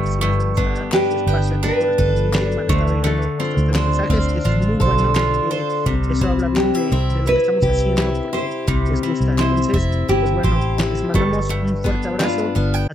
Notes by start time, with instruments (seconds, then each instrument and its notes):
Already playing: fingered electric bass G1, steel-string acoustic guitar G2 G4, mandolin A3
0.06 shaker
0.21 steel-string acoustic guitar G2, mandolin A3, shaker
0.40 shaker
0.57 steel-string acoustic guitar B3, mandolin D4, kick, shaker
0.75 shaker
0.92 steel-string acoustic guitar D4, nylon-string guitar G4, mandolin B4, snare, clap, shaker
1.11 shaker
1.27 fingered electric bass G1, steel-string acoustic guitar B3, mandolin G5, shaker
1.47 shaker
1.63 mandolin D4, steel-string acoustic guitar D4, nylon-string guitar B4, shaker
1.81 shaker
1.98 fingered electric bass G1, steel-string acoustic guitar A4, mandolin B4, kick, shaker
2.16 shaker
2.33 mandolin D4, steel-string acoustic guitar D4, snare, clap, shaker
2.52 shaker
2.69 fingered electric bass D2, steel-string acoustic guitar D3, mandolin A3, nylon-string guitar C5, kick
2.87 shaker
3.04 steel-string acoustic guitar D3, mandolin A3, nylon-string guitar A4, shaker
3.22 shaker
3.40 steel-string acoustic guitar C4, mandolin F4, shaker
3.57 fingered electric bass D2, shaker
3.74 steel-string acoustic guitar D4, mandolin C5, snare, clap, shaker
3.93 shaker
4.10 fingered electric bass D2, steel-string acoustic guitar C4, mandolin F5, kick
4.29 shaker
4.45 fingered electric bass A1, steel-string acoustic guitar D4, mandolin F4, shaker
4.62 shaker
4.80 fingered electric bass B1, steel-string acoustic guitar A4, mandolin C5, kick, shaker
4.98 snare, shaker
5.15 steel-string acoustic guitar D4, mandolin F4, snare, clap, shaker
5.34 shaker
5.51 steel-string acoustic guitar A4, mandolin C5, shaker
5.70 shaker
5.86 fingered electric bass C2, steel-string acoustic guitar C3, mandolin G3, kick, shaker
6.04 shaker
6.21 steel-string acoustic guitar C4, mandolin E4, kick, shaker
6.39 shaker
6.56 steel-string acoustic guitar D4, nylon-string guitar G4, snare, clap, shaker
6.74 steel-string acoustic guitar E4, shaker
6.91 fingered electric bass C2, steel-string acoustic guitar C4, mandolin E5, shaker
7.10 shaker
7.26 mandolin E4, steel-string acoustic guitar E4, nylon-string guitar B4, shaker
7.44 shaker
7.62 fingered electric bass C2, steel-string acoustic guitar G4, kick, shaker
7.79 shaker
7.97 steel-string acoustic guitar E4, mandolin E4, snare, clap, shaker
8.15 shaker
8.33 steel-string acoustic guitar G4, mandolin C5, nylon-string guitar C5
8.51 shaker
8.67 fingered electric bass C2, steel-string acoustic guitar C3, mandolin G3, kick, shaker
8.86 shaker
9.03 steel-string acoustic guitar C4, mandolin E4, shaker
9.21 fingered electric bass C2, shaker
9.38 steel-string acoustic guitar E4, nylon-string guitar E4, mandolin C5, snare, clap, shaker
9.57 shaker
9.73 fingered electric bass F1, steel-string acoustic guitar C4, mandolin E5, kick, shaker
9.92 shaker
10.08 fingered electric bass G1, steel-string acoustic guitar E4, mandolin E4, nylon-string guitar G4, shaker
10.26 shaker
10.43 fingered electric bass A1, steel-string acoustic guitar G4, mandolin C5, kick, shaker
10.61 shaker
10.78 steel-string acoustic guitar E4, mandolin E4, snare, clap, shaker
10.97 shaker
11.14 fingered electric bass G1, steel-string acoustic guitar G2, mandolin A3, nylon-string guitar A4, kick
11.33 shaker
11.49 steel-string acoustic guitar G2, mandolin A3, shaker
11.67 shaker
11.84 steel-string acoustic guitar B3, mandolin D4, kick, shaker
12.02 shaker
12.19 steel-string acoustic guitar D4, nylon-string guitar F4, mandolin B4, snare, clap, shaker
12.38 shaker
12.55 fingered electric bass G1, steel-string acoustic guitar B3, mandolin F5, shaker
12.73 mandolin G5, shaker